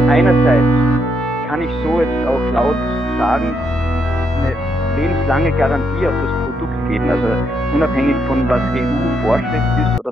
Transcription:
Already playing: B1 B2 F#3 B3 D4 B4
1.00 A4
1.52 B1 B2 B4
1.77 A3
2.02 D#4 F#4
2.27 F#3
2.52 A3 D#5
2.77 F#3
3.02 D#4 F#4
3.27 A3
3.51 E1 E2 E5
3.77 B3
4.03 E4 G4
4.27 B2
4.52 F#1 F#2 C#5
4.76 A#3
5.00 E4 G4
5.26 C#3
5.51 A#3 A#4
5.76 C#3
6.00 E4 G4
6.23 A#3
6.48 B1 B2
6.72 B3
6.97 D4 F#4 B4
7.23 F#3
7.46 B1 B2 C#5
7.71 G3
7.96 C#4 E4
8.21 B3
8.45 G3 E5
8.69 B3
8.94 C#4 E4
9.18 G3
9.42 A#1 A#2 F#5
9.66 F#3
9.91 C#4 F#4

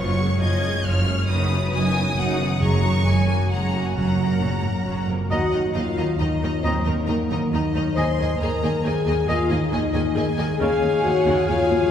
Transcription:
Already playing: F#1 F#2 F3 F4 C#5 C#6
0.18 G#3 G#4
0.39 F#1 F#2 F3 F4 C#5 D#5 G#6
0.62 G#3 G#4
0.84 F#1 F#2 F3 F4 C#5 F6
1.06 G#3 G#4
1.27 F#1 F#2 D#4 F#4 B4 D#6
1.50 F#3 B3 D#4
1.72 F#1 F#2 D#4 F#4 B4 G#5 D#6
1.94 B3 D#4 F#4
2.16 F#1 F#2 F#3 D#4 F#4 F#5
2.38 D#3 B3 D#4
2.60 F#1 F#2 G#3 G#4 A#5 C#6
2.83 G#3 A#3 F#4
3.05 F#1 F#2 G#3 G#4 A#4 G#5
3.27 A#3 F#4 G#4 G#5
3.50 F#1 F#2 G#3 F#4 G#4 F#5 A#5
3.72 G#3 A#3 F#4
3.86 G#5
3.94 F#1 F#2 C#4 F#4 F#5 A#5
4.17 F#3 A#3 A#4
4.40 F#1 A#2 C#4 F#4 A#4
4.62 G#2 A#3 F#4 A#4
4.84 F#1 F#2 F#3 C#4 F#4
5.07 F2 C#3 A#3 A#4
5.29 D#2 D#3 D#4 F#4 D#5 F#5 A#5
5.42 F#3
5.52 D#2 D#3 D#4 F#4 D#5 A#5
5.64 A#4
5.73 D#2 D#3 F4 F#4 D#5 F5 A#5
5.77 D#4
5.86 D#5
5.97 D#2 D#3 D#4 D#5 A#5
6.08 F#5
6.18 D#2 D#3 D#4 F#4 D#5 A#5
6.29 A#4
6.41 D#2 D#3 F#3 D#4 D#5 A#5
6.52 D#4
6.62 D#2 D#3 C4 D#4 C5 D#5 A#5
6.75 F#3
6.84 D#2 D#3 A#3 D#4 A#4 D#5 A#5
6.97 A#4
7.07 D#2 D#3 D#4 F#4 D#5 A#5
7.18 F#5
7.29 D#2 D#3 D#4 D#5 A#5
7.39 F#5
7.50 D#2 D#3 D#4 F#4 D#5 A#5
7.61 A#4
7.72 D#2 D#3 F#3 D#4 D#5 A#5
7.84 D#4
7.95 D#2 D#3 G#4 C5 D#5 G#5 C6
8.06 D#4
8.17 D#2 D#3 G#4
8.21 D#2 D#5 G#5
8.28 D#4
8.39 D#2 D#3 G#4 A#4 D#5 G#5 A#5
8.50 G#5
8.62 D#2 D#3 G#4 D#5 G#5
8.74 G#5
8.84 D#2 D#3 G#4 D#5 G#5
8.96 G#4
9.06 D#2 D#3 D#4 G#4 D#5 G#5
9.18 G#3
9.28 D#2 D#3 F4 G#4 D#5 F5 G#5
9.39 D#4
9.50 D#2 D#3 D#4 G#4 D#5 G#5
9.60 D#4
9.71 D#2 D#3 G#4 D#5 G#5
9.82 G#5
9.93 D#2 D#3 G#4 D#5 G#5
10.04 G#5
10.14 D#2 D#3 G#4 D#5 G#5
10.26 G#4
10.37 D#2 D#3 D#4 G#4 D#5 G#5
10.49 G#3
10.57 D#2 C#3 D#3 G#4 C#5 F5 G#5
10.71 C#4
10.82 D#2 C#3
11.03 D#2 F3 F#4 C#5 F#5
11.16 G#5
11.25 D#2 C#3 F5
11.47 D#2 C#3 F4 C#5 F5 G#5
11.59 F4
11.70 D#2 F3 C#4
11.81 F3

